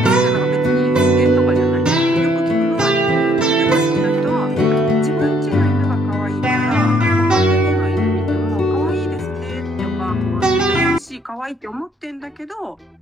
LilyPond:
<<
  \new Staff \with { instrumentName = "Sitar" } { \time 6/8 \key g \major \tempo 4. = 66 b'4. b'4 r8 | e'4. g'4 a'8 | b'2~ b'8 r8 | r4. b8 d'8 e'8 |
fis'4. r4. | r2 fis'16 g'16 e'8 | }
  \new Staff \with { instrumentName = "Steel-string acoustic guitar" } { \time 6/8 \key g \major fis8 d'8 fis'8 d'8 b8 d'8 | e8 c'8 e'8 c'8 e8 c'8 | b8 d'8 g'8 a8 a8 d'8 | r2. |
r2. | r2. | }
  \new Staff \with { instrumentName = "Steel-string acoustic guitar" } { \time 6/8 \key g \major << { r4 b4 d'8 fis'8 | r4 a4 c'8 e'8 | r4 b8 <a d' fis'>4 d'8 | <d b d' g'>8 d'8 b2 |
r8 d'8 a8 d'8 fis'8 d'8 | r8 b8 g2 | } \\ { b,8 d4 fis,4. | c8 e4 c4. | d8 g4 d8 a4 | g,4. b,8 a,8 g,8 |
fis,2. | e,4. a,8 b,8 c8 | } >> }
>>